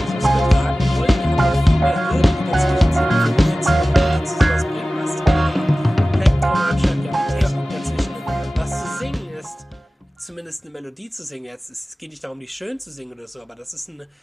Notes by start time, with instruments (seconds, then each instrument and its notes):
Already playing: string section C#3 G#3 C4 F4
0.08 muted clean electric guitar stroke, high conga
0.22 fingered electric bass C2, clean electric guitar G#4 C5 G#5, open hi-hat, muted conga, low conga
0.39 clean electric guitar G#4 C5, closed hi-hat
0.51 fingered electric bass C#2, muted clean electric guitar stroke, kick, closed hi-hat
0.70 muted clean electric guitar stroke
0.80 fingered electric bass C2, open hi-hat, high conga
0.95 muted clean electric guitar stroke, closed hi-hat
1.09 kick, snare, closed hi-hat, muted conga, high conga
1.25 fingered electric bass D#2, muted clean electric guitar stroke
1.38 fingered electric bass C2, clean electric guitar G#4 C5 F5, open hi-hat, high conga, low conga
1.53 fingered electric bass C#2, muted clean electric guitar stroke, closed hi-hat
1.66 fingered electric bass D#2, string section D#3 F#3 C#4, muted clean electric guitar stroke, kick, closed hi-hat, low conga
1.82 clean electric guitar F#4 C#5 F5
1.95 clean electric guitar F#4 C#5 F5, open hi-hat, high conga
2.10 fingered electric bass D#2, muted clean electric guitar stroke, closed hi-hat, high conga
2.24 muted clean electric guitar stroke, kick, snare, closed hi-hat
2.40 muted clean electric guitar stroke, high conga
2.53 fingered electric bass C#2, clean electric guitar F#4 C#5 F#5, open hi-hat, muted conga, low conga
2.68 clean electric guitar F#4 C#5 F#5, closed hi-hat
2.81 fingered electric bass D#2, kick, closed hi-hat, muted conga
2.96 clean electric guitar F#4 C#5 F5
3.09 fingered electric bass A#2, clean electric guitar F#4 C#5 F5, open hi-hat, high conga
3.25 muted clean electric guitar stroke, closed hi-hat
3.38 fingered electric bass D#3, kick, snare, closed hi-hat, muted conga, high conga
3.53 muted clean electric guitar stroke
3.65 fingered electric bass D#2, clean electric guitar F#4 C#5 F5, open hi-hat, muted conga, high conga, low conga
3.83 fingered electric bass C#2, muted clean electric guitar stroke, closed hi-hat
3.94 fingered electric bass D#2, string section D#4, clean electric guitar F#4 C#5 F5, kick, snare, crash
4.39 fingered electric bass D#2, clean electric guitar F#4 C#5 F5, kick, snare
5.26 fingered electric bass D#2, clean electric guitar F#4 C#5 F5, kick, snare, crash
5.55 high tom
5.68 mid tom
5.85 mid tom
5.98 floor tom
6.13 floor tom
6.25 fingered electric bass C#2, string section C#3 G#3 C4 F4, muted clean electric guitar stroke, kick, closed hi-hat, muted conga, low conga
6.42 clean electric guitar G#4 C5 F5
6.53 clean electric guitar G#4 C5 F5, open hi-hat, muted conga, high conga
6.70 fingered electric bass C#2, muted clean electric guitar stroke, closed hi-hat, high conga
6.83 fingered electric bass C#3, muted clean electric guitar stroke, kick, snare, closed hi-hat
6.98 muted clean electric guitar stroke, high conga
7.11 clean electric guitar G#4 C5 G#5, open hi-hat, low conga
7.28 fingered electric bass C#2, clean electric guitar G#4 C5, closed hi-hat
7.41 fingered electric bass C#3, muted clean electric guitar stroke, kick, closed hi-hat, muted conga
7.57 muted clean electric guitar stroke
7.70 open hi-hat, muted conga, high conga
7.85 fingered electric bass D#2, muted clean electric guitar stroke, closed hi-hat
7.98 kick, snare, closed hi-hat, muted conga, high conga
8.15 muted clean electric guitar stroke
8.26 fingered electric bass C2, clean electric guitar G#4 C5 F5, open hi-hat, high conga, low conga
8.43 muted clean electric guitar stroke, closed hi-hat
8.55 fingered electric bass C#2, muted clean electric guitar stroke, kick, closed hi-hat, low conga
8.71 clean electric guitar G#4 C5 F5
8.85 clean electric guitar G#4 C5 F5, open hi-hat, high conga
9.00 fingered electric bass C#2, muted clean electric guitar stroke, closed hi-hat, high conga
9.13 fingered electric bass C#3, muted clean electric guitar stroke, kick, snare, closed hi-hat
9.29 muted clean electric guitar stroke, high conga
9.43 clean electric guitar G#4 C5 G#5, open hi-hat, muted conga, low conga
9.58 fingered electric bass C#2, clean electric guitar G#4 C5 G#5, closed hi-hat
9.71 clean electric guitar G#4 C5 F5, kick, snare, muted conga
9.87 muted clean electric guitar stroke
10.00 fingered electric bass C#2, muted clean electric guitar stroke, high tom, high conga
10.16 clean electric guitar G#4 C5 F5
10.30 fingered electric bass F2, kick, mid tom, muted conga, high conga
10.45 muted clean electric guitar stroke, mid tom
10.58 fingered electric bass C2, clean electric guitar G#4 C5 F5, floor tom, muted conga, high conga, low conga
10.75 muted clean electric guitar stroke, floor tom